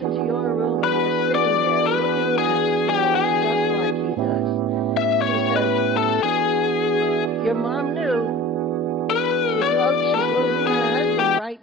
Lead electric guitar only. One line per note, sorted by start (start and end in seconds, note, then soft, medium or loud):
0.84 1.31 B4 medium
1.35 1.87 D5 medium
1.86 2.34 B4 medium
2.38 2.89 G#4 medium
2.89 3.15 G4 medium
3.15 3.89 G#4 medium
4.97 5.20 E5 medium
5.22 5.54 C#5 loud
5.56 5.96 B4 medium
5.97 6.23 A4 medium
6.23 7.23 G#4 medium
9.10 9.52 B4 medium
9.52 9.63 A4 medium
9.62 10.14 D5 loud
10.14 10.66 B4 medium
10.67 11.19 G#4 medium
11.19 11.40 G4 medium